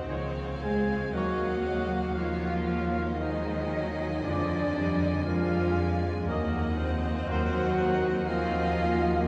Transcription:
Already playing: viola section C4
0.07 double bass section C#2, trombone section F3 G#3, clarinet G#4, trumpet section C#5, violin section C#5 F5
0.61 cello section G#3, french horn section G#4, clarinet C5, violin section F5, oboe G#5, flute G#5
1.13 double bass section D#2, trombone section D#3 A#3, cello section F#3, viola section A#3, french horn section F#4, clarinet A#4, trumpet section C#5, violin section D#5, oboe F#5, flute F#5
1.67 clarinet C#5
2.15 cello section F3, french horn section F4, clarinet A#4, violin section C#5, oboe F5, flute F5
2.68 violin section C#5
3.18 cello section D#3, viola section G#3, french horn section D#4, clarinet C5, violin section D#5 G#5, oboe D#5, flute D#5
3.72 viola section F#3, clarinet C#5
4.23 double bass section F2, cello section D3, trombone section F3 G#3, viola section F3, french horn section D4, oboe D5, flute D5, trumpet section D5, clarinet D5
4.77 viola section G3
5.25 cello section F3, viola section G#3, french horn section F4, clarinet A#4, violin section C5, oboe F5, flute F5
5.77 clarinet G#4, violin section D5
6.27 double bass section D#2, trombone section F#3 A#3, viola section A#3, clarinet A#4, violin section D#5 F#5, trumpet section D#5
6.77 viola section C4, clarinet C5
7.27 double bass section D#2, trombone section D#3 A#3, cello section F#3, french horn section F#4, clarinet A#4, violin section C5 D#5, trumpet section C5, oboe F#5, flute F#5
7.76 violin section A#4, clarinet C5
8.25 cello section F3, viola section C4, clarinet A#4, violin section D#5 G#5, oboe F5, flute F5
8.30 french horn section F4
8.76 viola section A#3

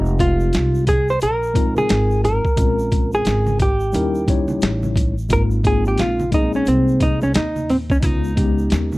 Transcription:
Already playing: upright bass F1, tine electric piano G#3 C4 D#4 F4 G4, hollow-body jazz guitar D#4
0.06 shaker
0.19 hollow-body jazz guitar F4, kick, closed hi-hat, shaker
0.40 shaker
0.53 upright bass C2, snare, closed hi-hat, shaker
0.75 shaker
0.87 hollow-body jazz guitar G#4, kick, closed hi-hat, low conga, shaker
1.08 hollow-body jazz guitar C5, shaker
1.20 upright bass A#1, hollow-body jazz guitar A#4, closed hi-hat, shaker
1.43 shaker
1.54 tine electric piano G#3 C4 D#4 F4 A#4, kick, closed hi-hat, low conga, shaker
1.76 hollow-body jazz guitar G#4, high conga, shaker
1.89 upright bass G#1, snare, closed hi-hat, shaker
2.11 shaker
2.25 hollow-body jazz guitar A#4, closed hi-hat, low conga, shaker
2.45 muted upright bass stroke, kick, shaker
2.56 upright bass A#1, tine electric piano G#3 C4 C#4 F4 A#4, kick, closed hi-hat, shaker
2.79 shaker
2.91 kick, closed hi-hat, high conga, shaker
3.12 hollow-body jazz guitar G#4, shaker
3.25 upright bass G#1, snare, closed hi-hat, high conga, shaker
3.47 high conga, shaker
3.59 hollow-body jazz guitar G4, kick, closed hi-hat, low conga, shaker
3.80 shaker
3.93 upright bass D#2, tine electric piano G3 C#4 D#4 E4 A#4, closed hi-hat, shaker
4.15 shaker
4.26 tine electric piano G3 C#4 D#4 E4 C#5, kick, closed hi-hat, low conga, shaker
4.48 high conga, shaker
4.61 upright bass A1, snare, closed hi-hat, shaker
4.83 high conga, shaker
4.96 kick, closed hi-hat, low conga, shaker
5.18 shaker
5.29 upright bass G#1, tine electric piano G#3 A#3 C4 D#4 F4, hollow-body jazz guitar A#4, kick, closed hi-hat, shaker
5.51 shaker
5.63 tine electric piano G#3 A#3 C4 D#4 F4, hollow-body jazz guitar G#4, kick, closed hi-hat, high conga, shaker
5.85 hollow-body jazz guitar G4, shaker
5.98 upright bass A#1, hollow-body jazz guitar F4, snare, closed hi-hat, high conga, shaker
6.20 high conga, shaker
6.31 tine electric piano G#3 A#3 B3 D#4 G#4, hollow-body jazz guitar D#4, kick, closed hi-hat, low conga, shaker
6.39 tine electric piano C4
6.53 hollow-body jazz guitar C#4, shaker
6.66 upright bass C2, hollow-body jazz guitar C4, closed hi-hat, shaker
6.88 shaker
7.00 hollow-body jazz guitar D#4, kick, closed hi-hat, low conga, shaker
7.21 hollow-body jazz guitar C#4, high conga, shaker
7.34 upright bass D#2, hollow-body jazz guitar D#4, snare, closed hi-hat, shaker
7.56 high conga, shaker
7.70 hollow-body jazz guitar C4, open hi-hat, low conga, shaker
7.90 hollow-body jazz guitar C#4, kick, shaker
8.01 upright bass C#2, tine electric piano G#3 B3 C#4 D#4 F4, hollow-body jazz guitar D#4, kick, closed hi-hat, shaker
8.24 shaker
8.36 tine electric piano G#3 B3 C#4 D#4 G4, kick, closed hi-hat, high conga, shaker
8.58 shaker
8.70 upright bass D#2, snare, closed hi-hat, high conga, shaker
8.92 high conga, shaker

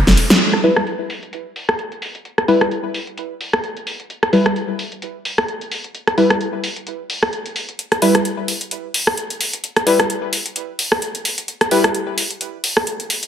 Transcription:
Already playing: fm bass G1
0.07 snare, closed hi-hat, shaker
0.17 open hi-hat, ride
0.30 snare, closed hi-hat, shaker
0.41 closed hi-hat
0.53 cross-stick
0.64 synth stab G3 E4 B4, open hi-hat
0.76 cross-stick, closed hi-hat
0.87 closed hi-hat
1.10 open hi-hat
1.23 closed hi-hat
1.33 closed hi-hat
1.56 open hi-hat
1.69 cross-stick
1.79 closed hi-hat
1.92 closed hi-hat
2.02 open hi-hat
2.15 closed hi-hat
2.25 closed hi-hat
2.38 cross-stick, closed hi-hat
2.48 synth stab G3 E4 B4, open hi-hat
2.61 cross-stick, closed hi-hat
2.71 closed hi-hat
2.94 open hi-hat
3.07 closed hi-hat
3.18 closed hi-hat
3.41 open hi-hat
3.53 cross-stick
3.64 closed hi-hat
3.77 closed hi-hat
3.87 open hi-hat
4.00 closed hi-hat
4.10 closed hi-hat
4.23 cross-stick, closed hi-hat
4.33 synth stab G3 E4 B4, open hi-hat
4.46 cross-stick, closed hi-hat
4.56 closed hi-hat
4.79 open hi-hat
4.92 closed hi-hat
5.02 closed hi-hat
5.25 open hi-hat
5.38 cross-stick
5.48 closed hi-hat
5.61 closed hi-hat
5.72 open hi-hat
5.84 closed hi-hat
5.95 closed hi-hat
6.07 cross-stick, closed hi-hat
6.18 synth stab G3 E4 B4, open hi-hat
6.30 cross-stick, closed hi-hat
6.41 closed hi-hat
6.64 open hi-hat
6.76 closed hi-hat
6.87 closed hi-hat
7.10 open hi-hat
7.23 cross-stick
7.33 closed hi-hat
7.46 closed hi-hat
7.56 open hi-hat
7.69 closed hi-hat
7.79 closed hi-hat
7.92 cross-stick, closed hi-hat
8.02 synth stab G3 E4 B4, open hi-hat
8.15 cross-stick, closed hi-hat
8.25 closed hi-hat
8.48 open hi-hat
8.61 closed hi-hat
8.71 closed hi-hat
8.94 open hi-hat
9.07 cross-stick
9.17 closed hi-hat
9.30 closed hi-hat
9.41 open hi-hat
9.53 closed hi-hat
9.64 closed hi-hat
9.76 cross-stick, closed hi-hat
9.87 synth stab G3 E4 B4, open hi-hat
10.00 cross-stick, closed hi-hat
10.10 closed hi-hat
10.33 open hi-hat
10.46 closed hi-hat
10.56 closed hi-hat
10.79 open hi-hat
10.92 cross-stick
11.02 closed hi-hat
11.15 closed hi-hat
11.25 open hi-hat
11.38 closed hi-hat
11.48 closed hi-hat
11.61 cross-stick, closed hi-hat
11.71 synth stab G3 E4 B4, open hi-hat
11.84 cross-stick, closed hi-hat
11.95 closed hi-hat
12.18 open hi-hat
12.31 closed hi-hat
12.41 closed hi-hat
12.64 open hi-hat
12.77 cross-stick
12.87 closed hi-hat
13.00 closed hi-hat
13.10 open hi-hat
13.23 closed hi-hat

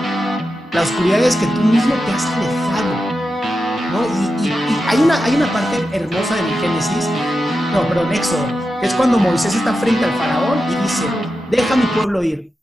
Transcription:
Already playing: lead electric guitar B3
0.04 overdriven electric guitar G2
0.39 overdriven electric guitar E2
0.73 overdriven electric guitar A2, lead electric guitar G#3
1.06 overdriven electric guitar E2
1.25 lead electric guitar G#3
1.73 overdriven electric guitar D3, lead electric guitar B3
2.08 overdriven electric guitar E2
2.77 overdriven electric guitar G2
3.11 overdriven electric guitar E2
3.44 overdriven electric guitar A2
3.77 overdriven electric guitar E2
4.45 overdriven electric guitar D3
4.50 lead electric guitar B3
4.78 overdriven electric guitar E2
4.82 lead electric guitar C#4
5.17 lead electric guitar B3
5.45 overdriven electric guitar G2
5.78 overdriven electric guitar E2
6.13 overdriven electric guitar A2
6.17 lead electric guitar G#3
6.48 overdriven electric guitar E2
6.67 lead electric guitar G#3
7.15 overdriven electric guitar D3, lead electric guitar B3
7.47 overdriven electric guitar E2
8.16 overdriven electric guitar G2
8.50 overdriven electric guitar E2
8.85 overdriven electric guitar B2
9.18 overdriven electric guitar E2
9.53 overdriven electric guitar G2
9.86 overdriven electric guitar B2, lead electric guitar B3
10.20 overdriven electric guitar E2, lead electric guitar C#4
10.56 lead electric guitar B3
10.89 overdriven electric guitar G2
11.24 overdriven electric guitar E2
11.58 overdriven electric guitar A2, lead electric guitar G#3
11.92 overdriven electric guitar E2

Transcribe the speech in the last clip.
La oscuridad es que tú mismo te has alejado, ¿no? Y, hay, una, hay una parte hermosa en Génesis, no, perdón, Éxodo, que es cuando Moisés está frente al faraón y dice, deja mi pueblo ir.